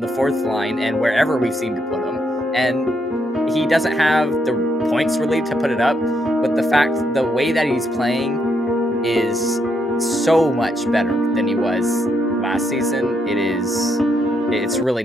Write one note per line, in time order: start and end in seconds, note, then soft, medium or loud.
0.00 0.21 C4 medium
0.00 0.10 F4 medium
0.00 0.94 C5 medium
0.21 0.44 C4 medium
0.45 0.68 G#4 medium
0.69 0.92 C4 medium
0.94 1.16 C5 medium
1.18 1.40 C4 medium
1.42 1.55 F4 medium
1.66 1.89 C4 medium
1.90 2.13 G#4 medium
2.15 2.37 C4 medium
2.39 2.61 C5 medium
2.62 2.85 C4 medium
2.87 3.01 F4 medium
3.10 3.34 A#3 medium
3.35 3.49 D#4 medium
3.59 3.82 A#3 medium
3.83 4.06 G4 medium
4.07 4.30 A#3 medium
4.31 4.55 A#4 medium
4.56 4.79 A#3 medium
4.80 4.94 D#4 medium
5.04 5.27 A#3 medium
5.28 5.51 G4 medium
5.52 5.75 A#3 medium
5.76 6.00 A#4 medium
6.01 6.24 A#3 medium
6.25 6.39 D#4 medium
6.50 6.73 A#3 medium
6.74 6.97 G4 medium
6.98 7.21 A#3 medium
7.22 7.45 A#4 medium
7.46 7.69 A#3 medium
7.70 7.84 F4 medium
7.95 8.18 A#3 medium
8.19 8.42 G4 medium
8.43 8.66 A#3 medium
8.67 8.90 A#4 medium
8.92 9.15 A#3 medium
9.16 9.30 F4 loud
9.40 9.63 A#3 medium
9.64 9.87 G4 medium
9.89 10.11 A#3 medium
10.12 10.35 D4 medium
10.37 10.60 A#4 medium
10.62 10.84 D4 medium
10.86 11.08 A#3 medium
11.10 11.23 D4 loud
11.33 11.56 A#3 medium
11.58 11.81 F4 medium
11.82 12.05 A#3 medium
12.06 12.29 D4 medium
12.30 12.53 A#3 medium
12.54 12.68 D4 loud
12.79 13.02 A#3 medium
13.02 13.26 F4 medium
13.27 13.50 A#3 medium
13.51 13.74 D4 medium
13.75 13.98 A#3 medium
14.00 14.13 D4 loud
14.24 14.47 A#3 medium
14.48 14.71 F4 medium
14.72 14.83 C4 medium